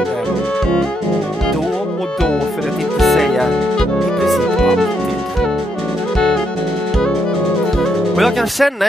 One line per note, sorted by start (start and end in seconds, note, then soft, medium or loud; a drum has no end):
0.04 0.16 F#4 medium
0.04 0.17 A4 medium
0.04 snare soft
0.14 0.24 G#4 medium
0.14 0.27 B4 medium
0.22 0.45 C#2 medium
0.22 0.40 F#3 medium
0.22 0.40 A3 medium
0.22 0.30 A4 medium
0.22 0.35 C#5 loud
0.22 snare soft
0.29 0.40 G#4 medium
0.34 0.41 B4 medium
0.34 snare soft
0.38 0.65 A4 medium
0.38 0.67 C#5 loud
0.43 snare soft
0.54 snare soft
0.62 0.85 C#2 loud
0.62 0.79 F3 medium
0.62 0.78 G#3 medium
0.62 0.85 C#4 medium
0.62 kick medium
0.66 0.87 F4 loud
0.81 0.96 F4 medium
0.81 snare soft
0.85 0.98 G#4 loud
0.95 1.03 F#4 medium
0.95 1.06 A4 medium
1.01 1.42 G#1 loud
1.01 1.18 F3 medium
1.01 1.17 G#3 medium
1.01 1.23 F4 medium
1.01 1.25 G#4 medium
1.01 snare soft
1.11 snare soft
1.20 1.34 D4 medium
1.20 1.36 F#4 medium
1.20 snare soft
1.31 1.41 F4 medium
1.31 1.43 G#4 medium
1.31 snare soft
1.39 1.62 C#2 medium
1.39 1.58 F3 medium
1.39 1.56 G#3 medium
1.39 1.51 F4 loud
1.39 kick medium
1.44 1.53 G#4 medium
1.51 snare soft
1.61 1.73 F#4 medium
1.61 snare soft
1.65 1.77 A4 medium
1.71 1.81 G#4 medium
1.71 snare soft
1.76 1.87 B4 medium
1.80 1.98 F3 medium
1.80 1.96 G#3 medium
1.80 1.86 G#4 medium
1.86 1.99 G#4 medium
1.86 1.92 C#5 medium
1.91 2.00 B4 medium
1.97 2.18 A4 medium
1.97 2.20 C#5 medium
2.18 2.43 D2 medium
2.18 3.82 F#3 medium
2.18 3.82 A3 medium
2.18 2.29 F#4 loud
2.18 2.32 B4 loud
2.18 kick medium
2.29 2.51 F#4 medium
2.29 2.52 A4 medium
2.40 snare soft
2.50 2.60 F4 medium
2.50 2.63 G#4 medium
2.59 2.82 A1 medium
2.59 2.80 D4 medium
2.59 2.81 F#4 medium
2.59 snare soft
2.70 snare soft
2.78 2.90 F#4 medium
2.78 2.91 A4 medium
2.78 snare soft
2.89 2.98 G#4 medium
2.89 2.99 B4 loud
2.89 snare soft
2.99 3.21 D2 loud
2.99 3.21 F#4 loud
2.99 3.20 A4 loud
2.99 kick loud
3.18 3.31 F4 medium
3.18 3.31 G#4 loud
3.18 snare soft
3.30 3.38 F#4 medium
3.30 3.39 A4 medium
3.39 3.62 D2 medium
3.39 3.76 F#4 medium
3.39 3.76 A4 loud
3.39 snare soft
3.50 snare soft
3.60 snare soft
3.70 snare soft
3.77 4.01 C#2 loud
3.77 4.60 F3 medium
3.77 4.61 G#3 medium
3.77 3.82 G#4 loud
3.77 3.84 B4 loud
3.77 kick medium
3.88 4.11 A4 medium
3.88 4.10 C#5 loud
4.00 snare soft
4.09 4.20 B4 medium
4.09 4.20 D5 medium
4.18 4.41 F2 medium
4.18 4.38 G#4 medium
4.18 4.39 C#5 loud
4.18 snare soft
4.29 snare soft
4.37 4.48 G#4 medium
4.37 4.50 B4 loud
4.37 snare soft
4.47 4.55 F#4 medium
4.47 4.58 A4 loud
4.47 snare soft
4.55 4.80 F#2 medium
4.55 5.21 F#3 medium
4.55 5.22 A3 medium
4.55 4.75 F#4 loud
4.55 4.76 B4 loud
4.55 kick medium
4.69 snare soft
4.76 4.87 F#4 medium
4.76 4.88 A4 loud
4.76 snare soft
4.86 4.98 F4 medium
4.86 4.96 G#4 medium
4.86 snare soft
4.95 5.19 C#2 medium
4.95 5.38 C#4 medium
4.95 5.36 F#4 loud
4.95 snare soft
5.08 snare soft
5.17 snare soft
5.28 snare soft
5.35 5.59 D2 medium
5.35 6.95 F#3 medium
5.35 6.91 A3 medium
5.35 5.47 F#4 loud
5.35 5.46 B4 loud
5.35 kick medium
5.45 5.69 F#4 medium
5.45 5.66 A4 loud
5.57 snare soft
5.64 5.77 F4 medium
5.64 5.76 G#4 medium
5.74 5.99 A1 medium
5.74 5.96 D4 medium
5.74 5.94 F#4 medium
5.74 snare soft
5.87 snare soft
5.95 6.07 F#4 medium
5.95 6.08 A4 medium
5.95 snare soft
6.05 6.15 G#4 medium
6.05 6.16 B4 loud
6.05 snare soft
6.15 6.37 D2 medium
6.15 6.39 F#4 loud
6.15 6.37 A4 loud
6.15 kick medium
6.36 6.45 F4 medium
6.36 6.46 G#4 loud
6.36 snare soft
6.46 6.54 F#4 medium
6.46 6.55 A4 medium
6.54 6.76 A1 medium
6.54 6.97 F#4 medium
6.54 6.97 A4 loud
6.54 snare soft
6.66 snare soft
6.75 snare soft
6.85 snare soft
6.93 7.15 C#2 loud
6.93 7.72 F3 medium
6.93 7.69 G#3 medium
6.93 7.08 G#4 loud
6.93 7.07 B4 loud
6.93 kick loud
7.06 7.26 A4 medium
7.06 7.26 C#5 medium
7.14 snare soft
7.24 7.35 B4 medium
7.24 7.37 D5 medium
7.33 7.55 G#1 medium
7.33 7.55 G#4 medium
7.33 7.58 C#5 medium
7.33 snare soft
7.44 snare soft
7.53 7.66 G#4 medium
7.53 7.66 B4 loud
7.53 snare soft
7.64 7.73 F#4 medium
7.64 7.74 A4 medium
7.64 snare soft
7.72 7.84 C#2 loud
7.72 8.35 F3 medium
7.72 8.35 G#3 medium
7.72 7.87 G#4 medium
7.72 7.87 B4 loud
7.72 kick medium
7.84 8.06 A4 medium
7.84 8.07 C#5 medium
7.84 snare soft
7.92 8.10 G#2 medium
7.92 snare soft
8.04 8.16 G#4 medium
8.04 8.15 B4 medium
8.04 snare soft
8.13 8.31 F2 medium
8.13 8.35 F4 medium
8.13 8.37 A4 medium
8.13 snare soft
8.24 snare soft
8.34 8.49 C#2 medium
8.34 8.49 F4 medium
8.34 8.49 G#4 medium
8.34 snare soft
8.45 snare soft